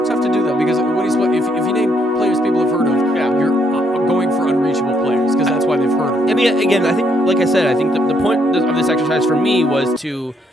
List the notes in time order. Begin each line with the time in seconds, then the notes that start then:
Already playing: B3 D#4 F#4
2.79 A#3 C#4 F#4
6.64 A#3 C#4 F#4
8.55 B3 D#4 F#4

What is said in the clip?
tough to do that because what he's if if you name players people have heard of, Yeah. you're uh, going for unreachable players because that's why they've heard of them. I mean, again, I think, like I said, I think the, the point of this exercise for me was to